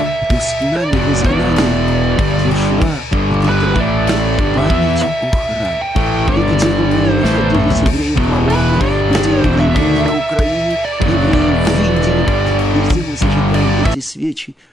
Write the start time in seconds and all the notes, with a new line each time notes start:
0.00 E5
0.30 kick, crash
0.62 crash
0.77 D5
0.93 F#1 F#2 C#3 F#3, kick, crash
1.23 E1 E2 B2 E3 D5, kick, crash
1.56 snare, crash
1.88 crash
2.18 G1 G2 D3 G3, kick, crash
2.38 snare
2.51 crash
2.82 kick, crash
3.12 G1 G2 D3 G3, kick, crash
3.44 crash
3.49 B4
3.75 A1 A2 E3 A3, kick, crash
3.80 D5
4.07 snare, crash
4.38 G1 G2 D3 G3, kick, crash
4.58 E5
4.70 E2 E3 B3 E4, kick, crash
5.01 E5, crash
5.33 kick, crash
5.65 crash
5.81 G5
5.96 A1 A2 E3 A3, kick, crash
6.28 G1 G2 D3 G3 D5, kick, crash
6.60 snare, crash
6.91 crash
7.12 C5
7.22 A1 A2 E3 A3, snare
7.38 high tom
7.55 mid tom
7.70 floor tom
7.86 kick, crash
8.16 E1 E2 B2 E3, kick, crash
8.48 B4, crash
8.80 G1 G2 D3 G3 D5, kick, crash
9.13 snare, crash
9.40 C5
9.44 E1 E2 B2 E3, kick, crash
9.60 E5
9.75 D2 D3 A3 D4, kick, crash
9.95 snare
10.06 E5, crash
10.39 kick, crash
10.70 crash
10.85 D5
11.00 F#1 F#2 C#3 F#3, kick, crash
11.32 E1 E2 B2 E3 D5, kick, crash
11.65 snare, crash
11.96 crash
12.27 G1 G2 D3 G3, kick, crash
12.46 snare
12.59 crash
12.90 kick, crash
13.21 G1 G2 D3 G3, kick, crash
13.54 D5, crash
13.85 A1 A2 E3 A3 E5, kick, crash